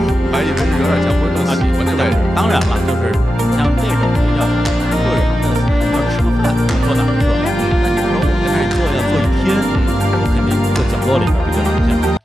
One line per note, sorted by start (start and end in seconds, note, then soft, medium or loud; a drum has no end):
0.00 3.11 F2 medium
0.00 0.21 G3 loud
0.00 0.34 G#3 medium
0.00 0.47 C4 medium
0.00 7.17 C4 medium
0.00 0.60 F4 medium
0.00 3.10 G4 medium
0.00 3.10 F5 medium
0.00 sub drop medium
0.08 0.21 F3 medium
0.08 0.86 C4 loud
0.08 0.15 G4 medium
0.08 kick loud
0.08 shaker medium
0.21 0.34 G3 medium
0.34 0.46 G#3 medium
0.34 0.39 G#4 medium
0.34 low woodblock medium
0.34 shaker medium
0.47 0.59 C4 medium
0.58 0.67 F4 medium
0.58 0.62 F4 loud
0.58 kick loud
0.58 clap medium
0.72 0.84 C4 medium
0.72 0.77 G4 medium
0.72 low woodblock medium
0.72 shaker medium
0.84 0.97 G#3 medium
0.84 1.36 D4 loud
0.84 shaker medium
0.98 1.05 G3 loud
0.98 1.02 G#4 medium
1.10 1.23 F3 medium
1.10 kick loud
1.10 shaker medium
1.23 1.35 G3 medium
1.23 1.28 G4 medium
1.36 1.48 G#3 medium
1.36 1.40 F4 medium
1.36 shaker medium
1.48 1.60 C4 medium
1.48 shaker soft
1.61 2.13 C4 loud
1.61 1.68 F4 medium
1.61 1.68 G4 medium
1.61 kick loud
1.73 1.86 C4 medium
1.73 shaker medium
1.86 1.99 G#3 medium
1.86 1.91 G#4 medium
1.86 low woodblock medium
1.86 shaker medium
2.00 2.07 G3 loud
2.12 2.24 F3 medium
2.12 2.88 G#3 loud
2.12 2.15 F4 loud
2.12 kick loud
2.12 shaker medium
2.25 2.37 G3 medium
2.25 2.29 G4 medium
2.37 2.50 G#3 medium
2.37 shaker medium
2.50 2.62 C4 medium
2.50 2.55 G#4 medium
2.50 shaker medium
2.62 2.70 F4 medium
2.62 kick loud
2.62 clap medium
2.75 2.88 C4 medium
2.75 2.80 G4 medium
2.75 shaker medium
2.88 3.01 G#3 medium
2.88 2.93 F4 medium
2.88 shaker medium
3.01 3.08 G3 medium
3.14 7.18 A#1 loud
3.14 3.26 D3 medium
3.14 3.21 F4 medium
3.14 12.17 A#4 medium
3.14 7.17 D5 medium
3.14 5.15 F5 medium
3.14 kick loud
3.14 shaker medium
3.27 3.39 F3 medium
3.39 3.51 A#3 medium
3.39 3.67 A#3 medium
3.39 3.44 A#4 medium
3.39 shaker medium
3.52 3.64 C4 medium
3.52 shaker soft
3.65 4.17 C4 loud
3.65 3.67 D4 loud
3.65 3.72 D4 medium
3.65 kick loud
3.77 3.89 C4 medium
3.77 3.82 F4 medium
3.77 shaker medium
3.90 4.02 A#3 medium
3.90 low woodblock medium
3.90 shaker medium
4.03 4.10 F3 loud
4.03 4.07 A#4 medium
4.15 4.27 D3 medium
4.15 4.93 D4 loud
4.15 kick loud
4.15 shaker medium
4.28 4.40 F3 medium
4.28 4.33 F4 medium
4.41 4.53 A#3 medium
4.41 4.45 D4 medium
4.41 low woodblock medium
4.41 shaker medium
4.54 4.66 C4 medium
4.66 4.74 D4 medium
4.66 4.73 F4 medium
4.66 kick loud
4.66 clap medium
4.79 4.91 C4 medium
4.79 low woodblock medium
4.79 shaker medium
4.91 5.04 A#3 medium
4.91 5.43 D#4 loud
4.91 4.96 A#4 medium
4.91 shaker medium
5.04 5.12 F3 loud
5.17 5.29 D3 medium
5.17 5.20 D4 loud
5.17 9.20 G5 medium
5.17 kick loud
5.17 shaker medium
5.30 5.42 F3 medium
5.30 5.34 F4 medium
5.43 5.55 A#3 medium
5.43 shaker medium
5.55 5.67 C4 medium
5.55 5.60 A#4 medium
5.55 shaker soft
5.68 6.20 D4 loud
5.68 5.75 D4 medium
5.68 kick loud
5.80 5.93 C4 medium
5.80 5.85 F4 medium
5.80 shaker medium
5.93 6.05 A#3 medium
5.93 5.98 D4 medium
5.93 low woodblock medium
5.93 shaker medium
6.06 6.13 F3 loud
6.18 6.31 D3 medium
6.18 6.71 A#3 medium
6.18 6.26 F4 medium
6.18 kick loud
6.18 shaker medium
6.32 6.44 F3 medium
6.44 6.56 A#3 medium
6.44 6.49 D4 loud
6.44 shaker medium
6.57 6.69 A#4 medium
6.57 shaker soft
6.70 7.22 C4 loud
6.70 6.82 D4 medium
6.70 6.72 F4 medium
6.70 kick loud
6.70 clap medium
6.82 6.95 A#4 medium
6.82 6.87 D5 medium
6.82 shaker medium
6.95 7.07 D3 medium
6.95 shaker medium
7.08 7.20 A#4 medium
7.08 7.12 D5 medium
7.20 11.25 G1 medium
7.20 7.33 D3 medium
7.20 7.47 D4 loud
7.20 12.17 F4 medium
7.20 11.23 D5 medium
7.20 kick loud
7.20 shaker medium
7.34 7.46 F3 medium
7.34 7.38 F4 medium
7.46 7.58 G3 medium
7.46 8.22 F4 loud
7.46 7.51 G4 medium
7.46 shaker medium
7.59 7.71 A#3 medium
7.59 shaker soft
7.71 7.79 D4 medium
7.71 7.78 F4 medium
7.71 kick loud
7.84 7.96 A#3 medium
7.84 shaker medium
7.97 8.09 G3 medium
7.97 8.01 G4 medium
7.97 low woodblock medium
7.97 shaker medium
8.10 8.17 F3 loud
8.22 8.34 D3 medium
8.22 8.25 D4 loud
8.22 8.95 F4 loud
8.22 kick loud
8.22 shaker medium
8.35 8.47 F3 medium
8.35 8.39 F4 medium
8.48 8.60 G3 medium
8.48 low woodblock medium
8.48 shaker medium
8.60 8.72 A#3 medium
8.60 8.65 G4 medium
8.72 8.80 D4 medium
8.72 kick loud
8.72 clap medium
8.86 8.98 A#3 medium
8.86 8.90 F4 medium
8.86 low woodblock medium
8.86 shaker medium
8.98 9.11 G3 medium
8.98 9.26 D4 loud
8.98 9.03 G4 medium
8.98 shaker medium
9.11 9.19 F3 loud
9.24 9.36 D3 medium
9.24 10.02 C4 loud
9.24 9.31 F4 medium
9.24 11.25 F5 medium
9.24 kick loud
9.24 shaker medium
9.37 9.49 F3 medium
9.49 9.62 G3 medium
9.49 9.54 G4 medium
9.49 shaker medium
9.62 9.74 A#3 medium
9.62 shaker soft
9.75 9.82 D4 medium
9.75 9.78 D4 loud
9.75 kick loud
9.87 10.00 A#3 medium
9.87 9.92 F4 medium
9.87 shaker medium
10.00 10.12 G3 medium
10.00 11.02 A#3 loud
10.00 low woodblock medium
10.00 shaker medium
10.13 10.20 F3 loud
10.13 10.18 G4 medium
10.25 10.38 D3 medium
10.25 kick medium
10.25 shaker medium
10.38 10.50 F3 medium
10.38 10.43 F4 medium
10.51 10.63 G3 medium
10.51 10.56 G4 medium
10.51 shaker medium
10.63 10.76 A#3 medium
10.63 shaker medium
10.76 10.84 D4 medium
10.76 10.83 F4 medium
10.76 kick loud
10.76 clap medium
10.89 11.01 A#3 medium
10.89 shaker medium
11.02 11.14 G3 medium
11.02 11.06 G4 medium
11.02 shaker medium
11.15 11.22 F3 loud
11.27 12.17 D#2 medium
11.27 11.39 D#3 medium
11.27 11.30 D#4 loud
11.27 12.17 D#5 medium
11.27 12.17 G5 medium
11.27 kick loud
11.27 shaker medium
11.40 11.52 F3 medium
11.40 11.45 F4 medium
11.53 11.65 G3 medium
11.53 11.79 G#3 medium
11.53 shaker medium
11.65 11.78 A#3 medium
11.65 11.70 G4 medium
11.65 shaker medium
11.78 12.05 A#3 loud
11.78 11.85 D#4 medium
11.78 kick loud
11.91 12.03 A#3 medium
11.91 11.96 F4 medium
11.91 shaker medium
12.03 12.17 F3 loud
12.03 12.16 G3 medium
12.03 12.08 G4 medium
12.03 low woodblock medium
12.03 shaker medium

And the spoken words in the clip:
我还以为是有点强迫症，喜欢那位置呢。当然了，就是你像这种比较个人的，你要吃个饭，我坐哪儿都无所谓。嗯，但你要说我跟那儿一坐要坐一天，嗯，我肯定坐角落里边比较有安全感。